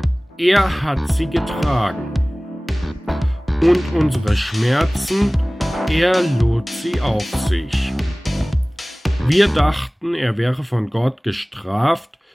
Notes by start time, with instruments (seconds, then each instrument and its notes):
0.04 kick
0.56 kick, snare
0.69 slap bass D2
0.83 muted slap bass stroke
0.96 slap bass D2
1.09 reed electric piano F3 A3 C4 D4 E4, kick
1.35 slap bass A1, reed electric piano F3 A3 C4 D4 E4
1.49 reed electric piano F3 A3 C4 D4 E4, muted slap bass stroke
1.63 slap bass A1, kick, snare
1.88 reed electric piano F3 A3 C4 D4 E4
2.16 kick
2.69 kick, snare
2.82 slap bass D2
2.95 muted slap bass stroke
3.08 slap bass D2, reed electric piano F3 A3 C4 D4 E4
3.22 kick
3.48 slap bass D2, kick
3.62 snare
3.75 snare
3.88 high tom
4.00 reed electric piano F3 A3 C4 D4 E4, mid tom
4.15 mid tom
4.28 kick, crash
4.54 open hi-hat
4.81 kick, snare
4.95 slap bass C2
5.08 muted slap bass stroke, open hi-hat
5.21 slap bass C2
5.33 reed electric piano G3 B3 C4 D4 E4, kick
5.60 slap bass G1, reed electric piano G3 B3 C4 D4 E4, open hi-hat
5.73 reed electric piano G3 B3 C4 D4 E4, muted slap bass stroke
5.87 slap bass G1, kick, snare
6.12 reed electric piano G3 B3 C4 D4 E4, open hi-hat
6.40 kick
6.67 open hi-hat
6.93 kick, snare
7.07 slap bass C2
7.20 open hi-hat
7.33 slap bass C2, reed electric piano G3 B3 C4 D4 E4
7.47 kick
7.73 slap bass C2, kick, open hi-hat
7.99 slap bass E2, kick, snare
8.25 slap bass G1, reed electric piano G3 B3 C4 D4 E4, open hi-hat
8.40 slap bass G1
8.53 kick
8.79 open hi-hat
9.05 kick, snare
9.19 slap bass D2
9.32 muted slap bass stroke, open hi-hat
9.46 slap bass D2
9.58 reed electric piano F3 A3 C4 D4 E4, kick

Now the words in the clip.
er hat sie getragen. und unsere Schmerzen, er lud sie auf sich. Wir dachten, er wäre von Gott gestraft,